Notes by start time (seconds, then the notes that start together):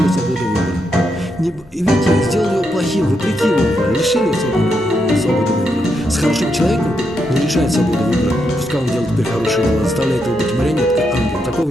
Already playing: D#3 A#3 C#4
0.17 cowbell, high conga, maracas
0.36 high conga, low agogo, claves, maracas
0.55 F2, cowbell, high conga, low timbale, low agogo, maracas
0.74 high conga, maracas
0.92 F2 C5 D#5 F5, cowbell, high conga, high timbale, claves, maracas
1.87 G1 G4 B4 D5, cowbell, high conga, high timbale, claves, maracas
2.06 G1 G4 B4 D5, cowbell, high conga, high timbale, claves, maracas
2.27 F4 A#4
2.44 C3 C4 C5, high bongo, high conga, maracas
2.63 D#4 G4, high conga, high timbale, claves, maracas
2.82 D#3 D#4 D#5, high bongo, high conga, high timbale, maracas
3.01 G2, high conga, maracas
3.20 C3 C4 G4 A#4 C5, high bongo, high conga, high timbale, maracas
3.39 D#3 D#4 A#4 D5, high conga, high timbale, claves, maracas
3.58 D2, high bongo, low bongo, high conga, maracas
3.77 C4 C5 D#5 C6, high conga, maracas
3.91 A4 B4 C5, high timbale
3.95 D5, high bongo, high conga, claves, maracas
4.15 A3 A4 C5 A5, high bongo, high conga, maracas
4.33 G4 C5, high bongo, high conga, high timbale, claves, maracas
4.52 A1 F#3 F#4 A4 F#5, high bongo, high conga, maracas
4.71 A3 A4 A5, high bongo, high conga, high timbale, maracas
4.90 F#3 E4 F#4 G4 F#5, high conga, high timbale, maracas
5.08 G1 D4 F#4, high bongo, low bongo, high conga, high timbale, claves, maracas
5.26 A#3 C4 F4 A#4 A#5, high bongo, high conga, maracas
5.46 A#2 A#3 A#4, high bongo, high conga, maracas
5.65 A#3 D4, high conga, high timbale, claves, maracas
5.84 D3 D4 D5, high bongo, high conga, high timbale, maracas
6.03 D2, high conga, maracas
6.22 A#2 A#3 D4 F4 A#4, high bongo, high conga, high timbale, maracas
6.41 D3 D4 F4 G#4 D5, high conga, high timbale, claves, maracas
6.59 D2 F4 A#4, high bongo, low bongo, high conga, maracas
6.78 A3 G4 A4 A#4 A5, high conga, maracas
6.97 F4 A4, high bongo, high conga, high timbale, claves, maracas
7.16 D3 D4 E4 A4 D5, high bongo, high conga, maracas
7.36 high bongo, high conga, high timbale, claves, maracas
7.55 C#2 F3 D#4 F4 F5, low bongo, high conga, maracas
7.67 high conga
7.73 G#3 D#4 G4 G#4 G#5, low bongo, high timbale, maracas
7.80 high conga
7.93 F3 C#4 F4 F5, low bongo, high conga, high timbale, maracas
8.10 C2 B3 F4, low bongo, high timbale, claves, maracas
8.18 low conga
8.30 C4 F#4 B4 C5 C6, low bongo, low conga, maracas
8.44 low conga
8.49 C3 C4 C5, high bongo, high conga, maracas
8.68 high conga, high timbale, claves, maracas
8.87 E3 E4 E5, high bongo, high conga, high timbale, maracas
9.07 A1, high conga, maracas
9.25 C#3 C#4 G4 A#4 C#5, high bongo, high conga, high timbale, maracas
9.45 E3 E4 A4 C#5 E5, high conga, high timbale, claves, maracas
9.63 D2, high bongo, low bongo, high conga, low timbale, maracas
9.83 D4 A#4 D5 D6, high conga, maracas
10.01 high bongo, high conga, high timbale, claves, maracas
10.20 G#3 G#4 C5 G#5, high bongo, high conga, maracas
10.39 high bongo, high conga, high timbale, claves, maracas
10.58 C#2 F3 F4 F5, high bongo, high conga, maracas
10.77 G#3 G#4 B4 D#5 G#5, high bongo, high conga, high timbale, maracas
10.96 F3 F4 D#5 F5 G#5, high conga, high timbale, maracas
11.14 C2, high bongo, low bongo, high conga, high timbale, claves, maracas
11.34 C4 F4 G#4 C5 C6, high bongo, maracas
11.53 C3 C4 F4 A#4 C5, high bongo, high conga, maracas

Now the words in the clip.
его свободы выбора. Не, видите, сделали его плохим, вопреки его воле, лишили его свободу, э, свободы выбора. С хорошим человеком не лишает свободы выбора, пускай он делает теперь хорошие дела, заставляет его быть марионеткой, ангелом. Такого